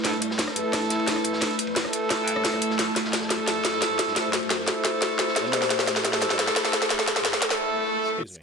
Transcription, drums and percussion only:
0.04 snare, closed hi-hat, ride
0.22 closed hi-hat, ride
0.31 snare
0.38 snare, closed hi-hat, ride
0.47 cross-stick, snare
0.56 closed hi-hat, ride
0.73 cross-stick, snare, closed hi-hat, ride
0.90 snare, closed hi-hat, ride
1.00 ride
1.07 snare, closed hi-hat, ride
1.16 cross-stick
1.24 closed hi-hat, ride
1.33 snare
1.41 snare, closed hi-hat, ride
1.59 closed hi-hat, ride
1.67 ride
1.76 snare, closed hi-hat, ride
1.85 cross-stick
1.93 closed hi-hat, ride
2.10 cross-stick, snare, closed hi-hat, ride
2.27 closed hi-hat, ride
2.36 cross-stick, ride
2.44 snare, closed hi-hat, ride
2.53 cross-stick
2.62 closed hi-hat, ride
2.70 snare
2.79 snare, closed hi-hat, ride
2.96 snare, closed hi-hat, ride
3.05 snare
3.13 snare, closed hi-hat, ride
3.22 snare
3.30 snare, closed hi-hat, ride
3.48 snare, closed hi-hat, ride
3.64 snare, closed hi-hat, ride
3.74 ride
3.81 snare, closed hi-hat, ride
3.99 snare, closed hi-hat, ride
4.07 snare
4.16 snare, closed hi-hat, ride
4.33 snare, closed hi-hat, ride
4.43 ride
4.50 snare, closed hi-hat, ride
4.67 snare, closed hi-hat, ride
4.84 snare, closed hi-hat, ride
5.02 snare, closed hi-hat, ride
5.11 ride
5.19 snare, closed hi-hat, ride
5.27 snare
5.36 snare, closed hi-hat, ride
5.45 snare
5.53 snare, closed hi-hat, ride
5.62 snare
5.70 snare, closed hi-hat, ride
5.79 snare
5.87 snare, closed hi-hat, ride
5.96 snare
6.05 snare, closed hi-hat, ride
6.13 snare
6.21 snare, closed hi-hat, ride
6.30 snare
6.39 snare, closed hi-hat, ride
6.48 snare
6.56 snare, closed hi-hat, ride
6.65 snare, ride
6.73 snare, closed hi-hat
6.82 snare, ride
6.89 snare, closed hi-hat, ride
6.99 snare
7.08 snare, closed hi-hat, ride
7.16 snare, ride
7.25 snare, closed hi-hat, ride
7.33 snare
7.42 snare, closed hi-hat
7.50 snare

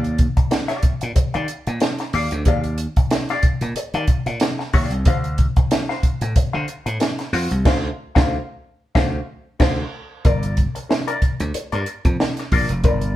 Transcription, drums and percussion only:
0.04 closed hi-hat
0.18 kick, closed hi-hat
0.37 kick, closed hi-hat
0.51 snare, closed hi-hat
0.69 snare, closed hi-hat
0.83 kick, closed hi-hat
1.01 closed hi-hat
1.16 kick, closed hi-hat
1.34 closed hi-hat
1.48 closed hi-hat
1.67 closed hi-hat
1.80 snare, closed hi-hat
1.98 snare, closed hi-hat
2.13 open hi-hat
2.31 closed hi-hat
2.45 kick, closed hi-hat
2.64 closed hi-hat
2.78 closed hi-hat
2.96 kick, closed hi-hat
3.11 snare, closed hi-hat
3.29 snare, closed hi-hat
3.43 kick, closed hi-hat
3.61 closed hi-hat
3.76 closed hi-hat
3.94 closed hi-hat
4.07 kick, closed hi-hat
4.26 closed hi-hat
4.40 snare, closed hi-hat
4.60 snare
4.73 kick, open hi-hat
4.91 closed hi-hat
5.05 kick, closed hi-hat
5.24 closed hi-hat
5.38 kick, closed hi-hat
5.56 kick, closed hi-hat
5.71 snare, closed hi-hat
5.90 snare
6.03 kick, closed hi-hat
6.21 closed hi-hat
6.36 kick, closed hi-hat
6.68 closed hi-hat
6.86 closed hi-hat
7.00 snare, closed hi-hat
7.19 snare, closed hi-hat
7.33 open hi-hat
7.51 closed hi-hat
7.65 kick, snare, crash
8.16 kick, snare
8.95 kick, snare
9.60 kick, snare, crash
10.25 kick, closed hi-hat
10.43 closed hi-hat
10.57 kick, closed hi-hat
10.76 closed hi-hat
10.91 snare
11.08 closed hi-hat
11.22 kick, closed hi-hat
11.40 closed hi-hat
11.54 closed hi-hat
11.72 closed hi-hat
11.86 closed hi-hat
12.05 kick, closed hi-hat
12.20 snare
12.37 snare, closed hi-hat
12.52 kick, open hi-hat
12.69 closed hi-hat
12.84 kick, closed hi-hat
13.01 closed hi-hat

